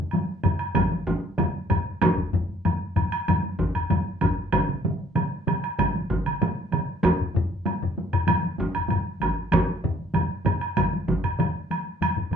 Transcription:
0.11 taiko high, high woodblock
0.28 taiko high
0.44 taiko low-mid, taiko mid, taiko high, high woodblock
0.59 taiko high, high woodblock
0.75 taiko, taiko low-mid, taiko mid, taiko high, high woodblock
0.91 taiko high
1.07 taiko, taiko high
1.23 taiko high
1.38 taiko low-mid, taiko mid, taiko high, high woodblock
1.55 taiko high
1.70 taiko low-mid, taiko mid, taiko high, high woodblock
1.87 taiko high
2.02 taiko, taiko low-mid, taiko high, high woodblock
2.18 taiko low-mid, taiko high
2.33 taiko low-mid, taiko high
2.50 taiko high
2.65 taiko low-mid, taiko high, high woodblock
2.81 taiko high
2.96 taiko low-mid, taiko high, high woodblock
3.12 taiko high, high woodblock
3.28 taiko low-mid, taiko high, high woodblock
3.43 taiko high
3.59 taiko, taiko low-mid, taiko high
3.75 taiko low-mid, taiko high, high woodblock
3.90 taiko low-mid, taiko high, high woodblock
4.07 taiko high
4.21 taiko, taiko low-mid, taiko high, high woodblock
4.37 taiko high
4.52 taiko, taiko mid, taiko high, high woodblock
4.69 taiko mid, taiko high
4.85 taiko mid, taiko high
5.00 taiko high
5.16 taiko mid, taiko high, high woodblock
5.32 taiko high
5.47 taiko mid, taiko high, high woodblock
5.64 taiko high, high woodblock
5.79 taiko, taiko mid, taiko high, high woodblock
5.96 taiko high
6.10 taiko, taiko mid, taiko high
6.26 taiko mid, taiko high, high woodblock
6.42 taiko mid, taiko high, high woodblock
6.57 taiko high
6.72 taiko mid, taiko high, high woodblock
6.88 taiko high
7.03 taiko, taiko low-mid, taiko high, high woodblock
7.19 taiko low-mid, taiko high
7.34 taiko low-mid, taiko high
7.50 taiko high
7.66 taiko high, high woodblock
7.82 taiko low-mid, taiko high
7.98 taiko high
8.13 taiko low-mid, taiko high, high woodblock
8.27 taiko low-mid, taiko high, high woodblock
8.43 taiko high
8.59 taiko, taiko high
8.74 taiko low-mid, taiko high, high woodblock
8.89 taiko low-mid, taiko high, high woodblock
9.05 taiko high
9.20 taiko, taiko high, high woodblock
9.36 taiko high
9.52 taiko, taiko low-mid, taiko mid, taiko high, high woodblock
9.67 taiko high
9.84 taiko low-mid, taiko mid
9.99 taiko high
10.14 taiko low-mid, taiko mid, taiko high, high woodblock
10.29 taiko high
10.45 taiko low-mid, taiko mid, taiko high, high woodblock
10.61 taiko high, high woodblock
10.77 taiko, taiko low-mid, taiko mid, taiko high, high woodblock
10.93 taiko high
11.08 taiko, taiko low-mid, taiko mid, taiko high
11.24 taiko low-mid, taiko mid, taiko high, high woodblock
11.39 taiko low-mid, taiko mid, taiko high, high woodblock
11.55 taiko high
11.71 taiko high, high woodblock
11.87 taiko high
12.01 taiko low-mid, taiko high, high woodblock
12.17 taiko low-mid
12.31 taiko low-mid, taiko high

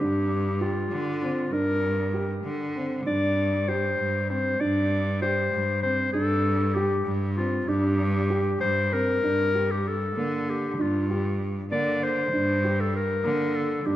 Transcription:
0.00 G2 D4 G4
0.61 F4 G4
0.91 D3
1.21 C4 F4
1.51 G2 D4 A#4
2.14 G4
2.44 D3
2.76 C4
3.06 G2 D4 D5
3.68 G4 C5
3.98 G2
4.30 C4 C5
4.60 G2 D4 D5
5.22 G4 C5
5.53 G2
5.83 C4 C5
6.13 G2 D4 A4
6.75 G4
7.06 G2
7.37 C4 F4
7.67 G2 D4 G4
8.30 G4
8.61 G2 C5
8.92 C4 A#4
9.23 G2 D4
9.55 G4
9.71 G4
9.88 A4
10.16 D3 A#3
10.50 G4
10.78 G2 D4 F4
11.10 G4
11.71 D3 A#3 D5
12.03 C5
12.32 G2 D4
12.65 G4
12.81 A4
12.96 A#4
13.24 D3 A#3
13.56 A4
13.85 G2 D4 G4

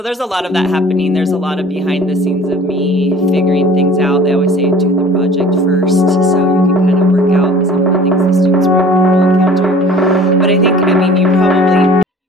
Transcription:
0.32 F#3 C#4 G#4 A4, closed hi-hat, ride
0.40 snare, closed hi-hat
0.49 F#3 C#4 F#4, closed hi-hat, ride
0.66 snare, closed hi-hat
0.83 closed hi-hat, ride
0.91 snare
1.00 closed hi-hat, ride
1.16 closed hi-hat, ride
1.25 F#3 C#4 F#4, ride
1.33 snare, closed hi-hat, ride
1.50 snare, closed hi-hat, ride
1.59 snare
1.67 closed hi-hat, ride
1.76 snare, closed hi-hat
1.84 F#3 C#4 F#4, closed hi-hat, ride
1.93 snare
2.01 snare, closed hi-hat, ride
2.18 closed hi-hat, ride
2.27 snare, closed hi-hat
2.35 closed hi-hat, ride
2.44 snare
2.52 snare, closed hi-hat, ride
2.61 closed hi-hat
2.69 snare, closed hi-hat, ride
2.77 snare
2.86 closed hi-hat, ride
2.95 closed hi-hat
3.03 closed hi-hat, ride
3.11 snare, closed hi-hat
3.20 F#3 C#4 F#4, closed hi-hat, ride
3.37 snare, closed hi-hat, ride
3.54 closed hi-hat, ride
3.62 snare
3.71 closed hi-hat, ride
3.88 closed hi-hat, ride
3.96 F#3 C#4 F#4, ride
4.05 snare, closed hi-hat, ride
4.22 snare, closed hi-hat, ride
4.30 snare
4.39 closed hi-hat, ride
4.47 snare, closed hi-hat
4.55 closed hi-hat, ride
4.64 snare
4.72 snare, closed hi-hat, ride
4.89 closed hi-hat, ride
4.98 snare, closed hi-hat
5.06 closed hi-hat, ride
5.15 snare
5.23 closed hi-hat, ride
5.32 closed hi-hat
5.40 snare, closed hi-hat, ride
5.49 snare
5.57 snare, closed hi-hat, ride
5.66 closed hi-hat
5.74 C#5, closed hi-hat, ride
5.83 snare, closed hi-hat
5.91 F#3 C#4 F#4, closed hi-hat, ride
6.08 snare, closed hi-hat, ride
6.25 closed hi-hat, ride
6.33 snare
6.42 closed hi-hat, ride
6.59 closed hi-hat, ride
6.67 F#3 C#4 F#4, ride
6.76 snare, closed hi-hat, ride
6.93 snare, closed hi-hat, ride
7.01 snare
7.10 closed hi-hat, ride
7.18 snare, closed hi-hat
7.27 F#3 C#4 F#4, closed hi-hat, ride
7.35 snare
7.44 snare, closed hi-hat, ride
7.61 closed hi-hat, ride
7.69 snare, closed hi-hat
7.78 closed hi-hat, ride
7.86 snare
7.94 snare, closed hi-hat, ride
8.03 closed hi-hat
8.11 snare, closed hi-hat, ride
8.20 snare
8.28 closed hi-hat, ride
8.37 closed hi-hat
8.45 closed hi-hat, ride
8.54 snare, closed hi-hat
8.62 F#3 C#4 F#4, closed hi-hat, ride
8.79 snare, closed hi-hat, ride
8.96 closed hi-hat, ride
9.05 snare
9.13 closed hi-hat, ride
9.22 snare
9.30 closed hi-hat, ride
9.39 F#3 C#4 F#4, ride
9.47 snare, closed hi-hat, ride
9.64 snare, closed hi-hat, ride
9.81 closed hi-hat, ride
9.89 snare, closed hi-hat
9.98 F#3 C#4 F#4, snare, closed hi-hat, ride
10.02 snare, ride
10.06 snare, ride
10.11 snare, ride
10.15 snare, closed hi-hat, ride
10.32 closed hi-hat, ride
10.40 snare, closed hi-hat
10.49 closed hi-hat, ride, swell
10.57 ride
10.66 snare, closed hi-hat, ride
10.74 F#3 C#4 F#4, closed hi-hat
10.83 snare, closed hi-hat, ride
10.87 snare, ride
10.91 F#3 C#4 F#4, snare, ride
10.95 snare, ride
11.00 F#3 C#4 F#4, snare, closed hi-hat, ride
11.08 closed hi-hat
11.16 A4, closed hi-hat, ride
11.25 snare, closed hi-hat
11.33 F#3 C#4 F#4, closed hi-hat, ride
11.50 snare, closed hi-hat, ride
11.67 closed hi-hat, ride
11.76 snare
11.84 closed hi-hat, ride

